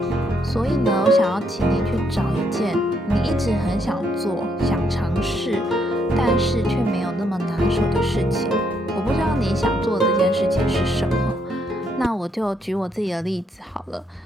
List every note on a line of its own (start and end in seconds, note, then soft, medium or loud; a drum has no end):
0.00 0.10 F2 medium
0.09 0.28 F1 medium
0.09 1.61 F2 medium
0.09 0.28 C3 medium
0.09 0.28 D#3 medium
0.09 0.29 G#3 medium
0.09 0.29 C4 medium
0.09 0.28 F4 medium
0.29 0.64 F1 medium
0.29 1.04 G#3 medium
0.29 0.46 G#3 soft
0.29 0.47 C4 soft
0.29 0.47 F4 soft
0.47 1.60 D#4 soft
0.47 muted nylon-string guitar stroke medium
0.66 0.84 C2 medium
0.66 0.85 G#3 soft
0.66 0.85 C4 soft
0.66 0.84 F4 soft
0.66 1.41 F4 soft
0.85 1.03 C3 medium
0.85 1.03 D#3 medium
0.85 1.04 G#3 medium
0.85 1.04 C4 medium
0.85 1.02 F4 medium
0.85 1.04 C5 medium
1.04 1.78 G#3 medium
1.04 1.22 G#3 soft
1.04 1.22 C4 soft
1.04 1.22 F4 soft
1.04 1.24 C#5 loud
1.22 1.42 A#4 medium
1.22 muted nylon-string guitar stroke soft
1.41 1.60 G#3 soft
1.41 1.60 C4 soft
1.41 1.59 F4 soft
1.41 1.60 G4 medium
1.60 1.77 F1 medium
1.60 3.10 F2 medium
1.60 1.78 C3 medium
1.60 1.78 D#3 medium
1.60 1.79 G#3 medium
1.60 1.78 C4 medium
1.60 1.77 F4 medium
1.60 1.80 G#4 medium
1.78 2.14 F1 medium
1.78 2.55 G#3 medium
1.78 1.97 G#3 soft
1.78 1.97 C4 soft
1.78 1.97 F4 soft
1.98 2.16 D#4 medium
1.98 muted nylon-string guitar stroke medium
2.16 2.34 C2 medium
2.16 2.35 G#3 soft
2.16 2.35 C4 soft
2.16 2.35 F4 soft
2.16 2.35 G4 medium
2.34 2.53 C3 medium
2.34 2.54 D#3 medium
2.34 2.54 G#3 medium
2.34 2.54 C4 medium
2.34 2.53 F4 medium
2.34 2.54 G#4 medium
2.54 3.28 G#3 medium
2.54 2.72 G#3 soft
2.54 2.72 C4 soft
2.54 2.72 F4 soft
2.54 2.73 G4 medium
2.73 2.92 F4 medium
2.73 muted nylon-string guitar stroke soft
2.91 3.09 G#3 soft
2.91 3.10 C4 soft
2.91 3.11 D#4 medium
2.91 3.09 F4 soft
3.10 3.28 F1 medium
3.10 4.59 F2 medium
3.10 3.28 C#3 medium
3.10 3.27 F3 medium
3.10 3.27 G#3 medium
3.10 3.28 C#4 medium
3.10 3.29 F4 medium
3.28 3.64 F1 medium
3.28 3.65 F3 soft
3.28 4.03 F3 medium
3.28 3.66 G#3 medium
3.28 3.47 C#4 medium
3.28 3.65 C#4 soft
3.28 3.64 F4 medium
3.48 3.68 D#4 medium
3.65 3.84 G#1 medium
3.65 3.83 G#3 soft
3.65 3.86 C4 medium
3.65 3.84 C#4 soft
3.65 3.84 F4 soft
3.84 4.98 C#4 medium
3.84 muted nylon-string guitar stroke medium
4.03 4.77 F3 medium
4.03 4.42 G#3 soft
4.03 4.40 C#4 soft
4.03 4.39 F4 soft
4.41 4.60 G#3 soft
4.41 4.59 C#4 soft
4.41 4.59 F4 soft
4.59 4.77 F1 medium
4.59 6.10 F2 medium
4.59 4.78 C#3 medium
4.59 4.77 F3 medium
4.59 4.78 G#3 medium
4.59 4.79 C#4 medium
4.59 4.79 F4 medium
4.77 5.13 F1 medium
4.77 5.53 F3 medium
4.77 5.15 F3 soft
4.77 5.16 G#3 soft
4.77 5.16 C#4 soft
4.77 5.14 F4 soft
4.98 5.35 G#3 soft
5.16 5.34 G#1 medium
5.16 5.34 G#3 soft
5.16 5.34 C#4 soft
5.16 5.34 F4 soft
5.16 5.52 G4 medium
5.35 6.11 G#3 soft
5.35 muted nylon-string guitar stroke medium
5.53 6.11 F3 medium
5.53 5.91 G#3 soft
5.53 5.90 C#4 soft
5.53 5.90 F4 soft
5.53 5.71 G#4 medium
5.71 6.27 A#4 medium
5.91 6.09 G#3 soft
5.91 6.09 C#4 soft
5.91 6.09 F4 medium
6.09 6.27 F1 medium
6.09 7.58 F2 medium
6.09 6.27 C3 medium
6.09 6.28 D#3 medium
6.09 6.28 G#3 medium
6.09 6.28 G#3 soft
6.09 6.28 C4 medium
6.09 7.58 C4 soft
6.09 7.39 D#4 medium
6.09 6.27 F4 medium
6.27 6.62 F1 medium
6.27 7.02 G#3 medium
6.27 6.46 G#3 soft
6.27 6.46 C4 soft
6.27 6.46 F4 soft
6.27 6.64 C5 loud
6.47 muted nylon-string guitar stroke medium
6.65 6.82 C2 medium
6.65 6.84 G#3 soft
6.65 6.84 C4 soft
6.65 6.83 F4 soft
6.65 6.84 G#4 medium
6.84 7.02 C3 medium
6.84 7.02 D#3 medium
6.84 7.03 G#3 medium
6.84 7.02 C4 medium
6.84 7.01 F4 medium
7.03 7.77 G#3 medium
7.03 7.21 G#3 soft
7.03 7.21 C4 soft
7.03 7.21 F4 soft
7.22 muted nylon-string guitar stroke medium
7.40 7.59 G#3 soft
7.40 7.59 C4 soft
7.40 7.58 F4 soft
7.40 7.77 G4 medium
7.58 7.76 F1 loud
7.58 9.07 F2 medium
7.58 7.77 C3 medium
7.58 7.77 D#3 medium
7.58 7.77 G#3 medium
7.58 7.78 C4 medium
7.58 7.77 F4 medium
7.58 7.76 F4 medium
7.77 8.12 F1 medium
7.77 8.53 G#3 medium
7.77 7.96 G#3 soft
7.77 7.96 C4 soft
7.77 7.95 F4 soft
7.77 7.95 G#4 medium
7.96 8.51 A#4 medium
7.96 muted nylon-string guitar stroke medium
8.14 8.32 C2 medium
8.14 8.33 G#3 soft
8.14 8.33 C4 soft
8.14 9.06 D#4 soft
8.14 8.32 F4 soft
8.33 8.51 C3 medium
8.33 8.51 D#3 medium
8.33 8.52 G#3 medium
8.33 8.51 C4 medium
8.33 9.06 C4 soft
8.33 8.50 F4 medium
8.51 9.27 G#3 medium
8.51 8.70 G#3 soft
8.51 8.70 C4 soft
8.51 8.69 F4 soft
8.51 8.88 C5 loud
8.70 muted nylon-string guitar stroke medium
8.88 9.07 G#3 soft
8.88 9.07 C4 soft
8.88 9.06 F4 soft
8.88 9.07 G#4 medium
9.07 9.24 F1 loud
9.07 10.56 F2 medium
9.07 9.25 C#3 medium
9.07 9.26 F3 medium
9.07 9.26 G#3 medium
9.07 9.25 C#4 medium
9.07 9.24 F4 medium
9.25 9.60 F1 medium
9.25 10.01 G#3 medium
9.25 9.43 G#3 soft
9.25 9.44 C#4 soft
9.25 9.44 F4 soft
9.44 9.62 F3 soft
9.44 9.63 G#3 soft
9.44 9.63 C#4 medium
9.44 10.54 C#4 soft
9.44 9.61 F4 medium
9.62 9.80 G#1 medium
9.62 9.81 G#3 soft
9.62 9.81 C#4 soft
9.62 9.81 F4 soft
9.62 10.00 A#4 medium
9.81 muted nylon-string guitar stroke medium
10.00 10.58 G#3 medium
10.00 10.19 C5 loud
10.19 10.56 C#5 loud
10.36 10.55 G#3 soft
10.36 10.56 C#4 soft
10.36 10.55 F4 soft
10.36 10.59 F4 medium
10.56 10.73 F1 loud
10.56 12.03 F2 medium
10.56 10.74 C3 medium
10.56 10.74 F3 medium
10.56 10.74 G#3 medium
10.56 10.74 C4 medium
10.56 10.75 C4 medium
10.56 10.73 F4 medium
10.56 12.04 F4 medium
10.56 11.69 G#4 medium
10.74 11.09 F1 medium
10.74 10.93 G#3 soft
10.74 10.93 C4 soft
10.74 11.49 C4 medium
10.74 10.92 F4 soft
10.74 11.11 D#5 loud
10.93 11.11 F3 medium
10.93 11.12 G#3 soft
10.93 11.12 C4 medium
10.93 11.11 F4 medium
11.10 11.28 C2 medium
11.10 11.29 G#3 soft
11.10 11.29 C4 soft
11.10 11.30 F4 soft
11.10 11.30 C5 loud
11.30 muted nylon-string guitar stroke medium
11.50 12.03 C4 medium
11.70 12.04 G#4 soft
11.86 12.05 G#3 soft
11.86 12.05 C4 soft
11.86 12.04 F4 soft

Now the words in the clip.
所以呢，我想要请你去找一件你一直很想做、想尝试，但是却没有那么拿手的事情。我不知道你想做这件事情是什么。那我就举我自己的例子好了。